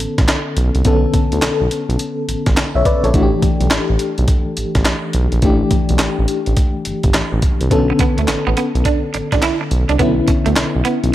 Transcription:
Already playing: D3 B3 C#4 A4
0.00 closed hi-hat
0.18 A1, kick, snare, closed hi-hat
0.28 snare, clap, closed hi-hat
0.57 B1, closed hi-hat
0.75 C2, closed hi-hat
0.85 B1 D3 B3 C#4 A4, kick, closed hi-hat
1.14 kick, closed hi-hat
1.32 D2, closed hi-hat
1.42 B1, snare, clap, closed hi-hat
1.61 B1
1.71 closed hi-hat
1.89 B1, closed hi-hat
1.99 closed hi-hat
2.28 A1, closed hi-hat
2.46 A1, kick, snare, closed hi-hat
2.57 B1, snare, clap, closed hi-hat
2.75 B1 C#5 E5
2.85 B4 D5, kick, closed hi-hat
3.04 A#1 A4 C#5, closed hi-hat
3.13 A1 E3 A3 D4 F#4, kick, closed hi-hat
3.23 G4
3.42 kick, closed hi-hat
3.61 B1, closed hi-hat
3.71 A1, snare, clap, closed hi-hat
3.90 A1
3.99 closed hi-hat
4.18 B1, closed hi-hat
4.28 kick, closed hi-hat
4.57 A1, closed hi-hat
4.75 A1, kick, snare, closed hi-hat
4.85 snare, clap, closed hi-hat
5.13 B1, closed hi-hat
5.32 A#1, closed hi-hat
5.42 A1 E3 A3 D4 G4, kick, closed hi-hat
5.71 kick, closed hi-hat
5.89 B1, closed hi-hat
5.99 A1, snare, clap, closed hi-hat
6.19 A1
6.28 closed hi-hat
6.46 A1, closed hi-hat
6.57 kick, closed hi-hat
6.85 G1, closed hi-hat
7.03 G1, kick, closed hi-hat
7.14 A1, snare, clap, closed hi-hat
7.32 A1
7.42 kick, closed hi-hat
7.61 C2, closed hi-hat
7.70 B1 D3 B3 C#4 A4, kick, closed hi-hat
7.90 muted clean electric guitar stroke
7.99 B3, kick, closed hi-hat
8.18 D2 A3, closed hi-hat
8.28 A1, muted clean electric guitar stroke, snare, clap, closed hi-hat
8.47 A1 B3
8.57 B3, closed hi-hat
8.75 B1, closed hi-hat
8.85 D4, kick, closed hi-hat
9.14 A1, muted clean electric guitar stroke, closed hi-hat
9.32 A1 D4, kick, snare, closed hi-hat
9.42 E4, snare, clap, closed hi-hat
9.61 muted clean electric guitar stroke
9.71 B1, closed hi-hat
9.89 C2 D4, closed hi-hat
9.99 B1 D3 B3 C#4 E4, kick, closed hi-hat
10.28 muted clean electric guitar stroke, kick, closed hi-hat
10.46 D2 A3, closed hi-hat
10.56 B1, snare, clap, closed hi-hat
10.75 B1
10.85 B3, closed hi-hat
11.04 B1, closed hi-hat

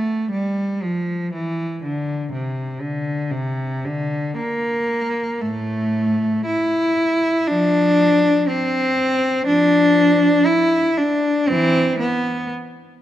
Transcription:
Already playing: A3
0.32 G3
0.83 F3
1.33 E3
1.83 D3
2.32 C3
2.81 D3
3.31 C3
3.85 D3
4.38 A#3
5.41 A2 A3
6.46 E4
7.48 F3 D4
8.48 C4
9.46 F3 D4
10.46 E4
10.97 D4
11.48 E3 C4
11.99 B3

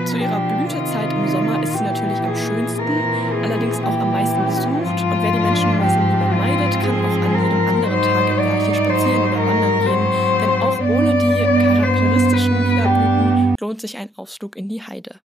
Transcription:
Already playing: B2 F3 B3 B4
0.20 D4 G4
0.70 C3 D#3 D#4 F4
1.74 A#2 E3 A#3 G4
2.27 G#4
2.79 E3 C4 A#4
3.32 G#4
3.83 E3 A#3 G4
4.36 C#4
4.83 G#2 F3 C4 F4
5.36 D4
5.82 C4 G4
6.32 F4
6.83 F3 G#4
7.34 A#4
7.87 G#2 F#3 D#4 C5
8.39 D5
8.89 F#3 C5
9.38 A#4
9.86 F#3 C4 C5
10.84 G2 B3 D5
11.83 C5
12.33 B4
12.83 B3 D4 G4
13.34 B3

